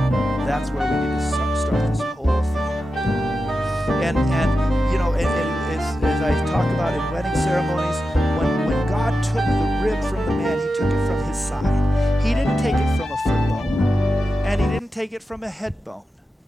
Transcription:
0.09 G1 G2 C3 G3 A#3 C4 D#4 C5
0.38 D4 D5
0.51 D#4 D#5
0.77 F#4 F#5
0.88 D2 D3 F#3 A3 D4 F#4
0.93 F#4
1.32 D4 D5
1.71 A1 A2 D3 F#3 A3 C4 D4 F#4 C5
1.98 D4 D5
2.24 D2 D3 F#3 A3 C4 D4 F#4 C5
2.53 D4 D5
2.66 D4 D5
2.93 G4 G5
3.05 G1 G2 A#2 G3 A#3 G4
3.09 G4
3.48 D#4 D#5
3.87 D2 D3 G3 A#3 D4 G4 D5
4.14 C2 C3 D#3 G3 C4 D#4 G4 C5
4.28 D4 D5
4.40 G1 G2 D#3 G3 C4 D#4 G4
4.44 G4
4.55 D#4 D#5
4.69 C4 C5
5.21 D2 D3 A3 A#3 D4 G4 A4 D5
5.77 F4 F5
6.02 D2 D3 A3 A#3 G4 A4 G5
6.28 D#2 D#3 G3 A#3 D#4 G4 G5
6.44 D#4 D#5
6.54 A#1 A#2 D#3 G3 A#3 C4 D#4 G4
6.58 C5
6.83 D4 D5
6.96 D4 D5
7.23 G4 G5
7.34 D#2 D#3 A#3 C4 D#4 G4 A#4
7.75 D#4 D#5
8.14 D#2 D#3 A#3 C4 D4 D#4 G4 A#4
8.19 D5
8.41 D2 D3 F#3 A3 D4 F#4 A4 D5
8.55 D#4 D#5
8.66 A1 A2 D3 F#3 A3 C4 D4 F#4 A4
8.71 C5
8.94 D4 D5
9.08 D4 D5
9.35 G4 G5
9.44 G1 G2 D3 G3 A#3 D4 G4
9.49 G4 A#4
9.88 D#4 D#5
10.01 D4 D5
10.16 A3 A4
10.27 D2 D3 G3 A#3 D4 G4 A#4
10.42 A#3 A#4
10.79 G1 G2 D3 G3 A#3 D4
10.83 G4 A#4
11.61 G1 G2 D3 G3 B3 D4 G4
11.65 G4
11.92 D5
12.34 E5
12.45 D2 D3 G3 B3 D4 G4
12.61 F#5
12.72 D2 D3 A3 C4 D4 G4 G5
13.02 A5
13.25 A1 A2 D3 A3 C4 D4 G4
13.56 E1 E2 D5
13.66 F1 F2
13.72 F#1 F#2
13.77 G1 G2 D3 G3 B3 F#4
14.58 D2 D3 G3 B3 F#4

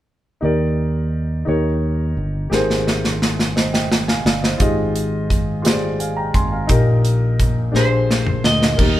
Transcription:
0.41 D#2 D#3 D#4 G4 A#4 D5
1.45 D#2 D#3 D#4 G4 A#4 C#5
2.17 G1
2.50 G#1 G#2 G4 G#4 A#4 C5, snare
2.70 snare
2.87 snare
3.04 snare
3.22 snare
3.39 snare
3.56 C5 D#5, snare
3.73 D#5 G5, snare
3.92 snare
4.08 F5 G#5, snare
4.25 G1 D5 F5, snare
4.42 C5 D#5, snare
4.58 G#1 G#2 F4 G4 G#4, kick, closed hi-hat
4.62 D#5
4.96 closed hi-hat
5.30 kick, closed hi-hat
5.62 F4 G4 G#4 C5, closed hi-hat
5.67 snare
5.72 D5
6.00 F5 G#5, closed hi-hat
6.17 G5 A#5
6.34 G#1 G#5 C6, kick, closed hi-hat
6.52 F5 G#5
6.67 A#1 A#2 D#4 G4 A#4 D#5, kick, closed hi-hat
7.05 closed hi-hat
7.40 kick, closed hi-hat
7.72 A#1 A#2 D4 G4 G#4, snare
7.76 C5
8.11 snare
8.27 mid tom
8.44 D2 D#5, snare
8.62 snare
8.76 D#2 D#3 A#3 D#4 G4 A#4, kick, crash

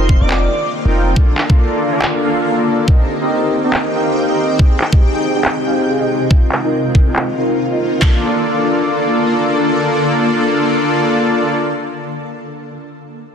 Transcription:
Already playing: F1 D#3 A#3 C4 D#4 F4 A#4 D#5
0.09 C5, kick
0.21 F1 C4 D#4 F4 A#4 D5 D#5
0.31 clap
0.85 F1 C4 D#4 F4 A#4 G5
1.16 D3 A#3 D4 F4 A4 D5, kick
1.38 clap
1.50 A#3 D4 F4 A4 D5, kick
1.92 A#3 D4 F4 A4 D5
2.02 clap
2.24 A#3 D4 F4 A4 F5
2.57 A#3 D4 F4 A4 D5
2.88 D#3 C4 D#4 G4 A#4 D#5 G5, kick
3.21 C4 D#4 G4 A#4 D#5
3.64 C4 D#4 G4 A#4 D#5
3.74 clap
3.95 C4 D#4 G4 A#4 F5
4.28 C4 D#4 G4 A#4 D#5
4.59 C3 G#3 C4 D#4 G4 G#4 D#5, kick
4.81 clap
4.93 C4 D#4 G4 G#4 D#5, kick
5.36 C4 D#4 G4 G#4 D#5
5.45 clap
5.66 C4 D#4 G4 G#4 F5
6.00 C4 D#4 G4 G#4 D#5
6.31 D#3 A#3 C4 D#4 F4 A#4 D#5, kick
6.52 clap
6.64 C4 D#4 F4 A#4 D#5
6.95 kick
7.07 C4 D#4 F4 A#4 D#5
7.16 clap
7.38 C4 D#4 F4 A#4 F5
7.71 C4 D#4 F4 A#4 D#5
8.02 D3 A#3 D4 F4 A4 D5, kick, clap

